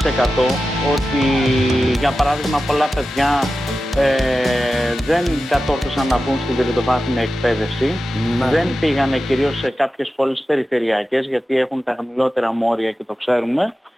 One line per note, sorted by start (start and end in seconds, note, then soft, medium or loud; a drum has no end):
0.00 0.17 A1 loud
0.00 0.48 A2 loud
0.00 0.48 E3 loud
0.00 0.26 A3 loud
0.00 0.25 C4 loud
0.00 0.24 E4 loud
0.00 1.42 A4 medium
0.00 kick loud
0.00 crash medium
0.24 0.41 A1 loud
0.24 0.48 A3 medium
0.24 0.49 C4 medium
0.24 0.50 E4 medium
0.24 kick medium
0.49 0.65 A1 loud
0.49 0.97 E3 medium
0.49 0.74 A3 medium
0.49 0.73 C4 medium
0.49 0.72 E4 medium
0.49 snare loud
0.49 crash medium
0.73 0.90 A1 medium
0.73 1.23 A3 medium
0.73 1.21 C4 medium
0.73 1.21 E4 medium
0.97 1.14 D2 medium
0.97 1.45 A2 loud
0.97 1.24 A3 loud
0.97 1.22 C4 loud
0.97 1.20 E4 loud
0.97 kick loud
0.97 snare medium
1.21 1.38 A1 medium
1.21 1.45 A3 medium
1.21 1.45 C4 medium
1.21 1.46 E4 medium
1.21 high tom medium
1.45 1.62 A1 medium
1.45 1.92 A2 loud
1.45 1.93 E3 loud
1.45 1.93 A3 loud
1.45 1.93 C4 loud
1.45 1.93 E4 loud
1.45 mid tom loud
1.58 mid tom medium
1.70 1.97 A2 loud
1.70 1.94 A2 medium
1.70 1.94 E3 medium
1.70 1.94 A3 medium
1.70 1.93 C4 loud
1.70 1.93 E4 loud
1.70 floor tom loud
1.83 floor tom loud
1.94 2.10 A1 medium
1.94 2.41 A2 medium
1.94 2.41 E3 medium
1.94 2.18 G3 medium
1.94 2.19 A3 medium
1.94 2.17 C4 loud
1.94 2.16 E4 medium
1.94 kick loud
1.94 open hi-hat medium
2.17 2.34 A1 medium
2.17 2.41 A2 medium
2.17 2.43 A3 medium
2.17 2.42 C4 medium
2.17 2.42 E4 medium
2.17 kick medium
2.17 open hi-hat soft
2.42 2.74 A1 medium
2.42 2.92 A2 medium
2.42 2.92 E3 medium
2.42 2.69 A3 loud
2.42 2.67 C4 loud
2.42 2.66 E4 medium
2.42 snare loud
2.42 open hi-hat medium
2.56 snare soft
2.67 2.90 A2 medium
2.67 3.42 A3 medium
2.67 3.43 C4 medium
2.67 3.43 E4 medium
2.67 open hi-hat soft
2.92 3.08 A1 medium
2.92 3.15 A2 medium
2.92 3.15 A3 medium
2.92 kick loud
2.92 open hi-hat medium
3.17 3.33 A1 medium
3.17 3.40 A2 medium
3.17 3.40 A3 medium
3.17 open hi-hat medium
3.42 3.75 A1 medium
3.42 3.66 A2 medium
3.42 3.92 E3 medium
3.42 3.67 G3 medium
3.42 3.69 A3 medium
3.42 3.67 C4 medium
3.42 3.66 E4 medium
3.42 snare loud
3.42 open hi-hat medium
3.67 3.92 A2 medium
3.67 3.92 G3 medium
3.67 3.94 A3 medium
3.67 3.92 C4 medium
3.67 3.92 E4 medium
3.67 open hi-hat soft
3.93 4.09 D2 medium
3.93 4.44 D3 medium
3.93 4.20 A3 medium
3.93 4.19 D4 medium
3.93 4.18 F#4 medium
3.93 kick medium
3.93 open hi-hat medium
4.19 4.35 D2 medium
4.19 4.43 D3 medium
4.19 4.45 A3 medium
4.19 4.46 D4 medium
4.19 4.46 F#4 medium
4.19 kick medium
4.19 snare soft
4.19 open hi-hat medium
4.44 4.63 D2 medium
4.44 4.99 D3 medium
4.44 4.73 A3 medium
4.44 4.72 D4 medium
4.44 4.71 F#4 medium
4.44 snare loud
4.44 open hi-hat medium
4.71 4.89 D2 medium
4.71 4.96 D3 medium
4.71 5.53 A3 medium
4.71 5.54 D4 medium
4.71 5.55 F#4 medium
4.71 open hi-hat soft
4.98 5.16 D2 medium
4.98 5.23 D3 medium
4.98 5.24 D4 medium
4.98 kick loud
4.98 open hi-hat medium
5.26 5.44 C3 medium
5.26 5.51 D3 medium
5.26 5.51 D4 medium
5.26 kick medium
5.26 open hi-hat soft
5.54 5.72 D2 medium
5.54 6.09 D3 medium
5.54 5.83 A3 medium
5.54 5.82 D4 medium
5.54 5.81 F#4 medium
5.54 kick soft
5.68 kick soft
5.81 6.00 B1 medium
5.81 6.09 D3 medium
5.81 6.10 A3 medium
5.81 6.10 D4 medium
5.81 6.09 F#4 medium
5.81 kick medium
5.97 snare medium
6.10 9.61 A1 medium
6.10 9.64 A2 medium
6.10 9.64 E3 medium
6.10 9.65 G3 medium
6.10 9.66 A3 loud
6.10 9.66 C4 medium
6.10 9.67 E4 medium
6.10 9.68 A4 medium
6.10 kick medium
6.10 ride medium